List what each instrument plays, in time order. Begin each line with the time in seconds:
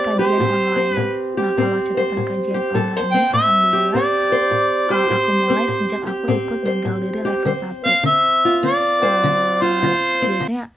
Already playing: steel-string acoustic guitar A2 C4 G4 C5, harmonica D5
0.19 steel-string acoustic guitar G4, harmonica C5
0.40 steel-string acoustic guitar A2 G4
0.76 steel-string acoustic guitar C4
0.94 steel-string acoustic guitar A2, harmonica B4
1.37 steel-string acoustic guitar G4
1.57 steel-string acoustic guitar A2 C4
1.97 steel-string acoustic guitar C5
2.17 steel-string acoustic guitar A2
2.54 steel-string acoustic guitar G4
2.74 steel-string acoustic guitar A2 A4
2.97 steel-string acoustic guitar C5
3.11 steel-string acoustic guitar C4, harmonica G5
3.33 steel-string acoustic guitar A2, harmonica E5
3.73 steel-string acoustic guitar G4
3.94 steel-string acoustic guitar A2 C4, harmonica D5
4.32 steel-string acoustic guitar C5
4.51 steel-string acoustic guitar A2
4.90 steel-string acoustic guitar G4, harmonica C5
5.10 steel-string acoustic guitar A2 G4
5.50 steel-string acoustic guitar C4
5.68 steel-string acoustic guitar A2
6.07 steel-string acoustic guitar G4
6.28 steel-string acoustic guitar A2 C4
6.66 steel-string acoustic guitar C5
6.85 steel-string acoustic guitar A2
7.25 steel-string acoustic guitar G4
7.45 steel-string acoustic guitar D3 C5
7.85 steel-string acoustic guitar C4, harmonica F5
8.03 steel-string acoustic guitar D3, harmonica E5
8.45 steel-string acoustic guitar F4
8.63 steel-string acoustic guitar D3 C4, harmonica D5
9.02 steel-string acoustic guitar C5
9.24 steel-string acoustic guitar D3
9.62 steel-string acoustic guitar F4, harmonica C5
9.83 steel-string acoustic guitar D3 F4
10.22 steel-string acoustic guitar C4
10.40 steel-string acoustic guitar D3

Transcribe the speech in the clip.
kajian online. Nah kalau catatan kajian online ini alhamdulillah uh, aku mulai sejak aku ikut bengkel diri level 1 uh, biasanya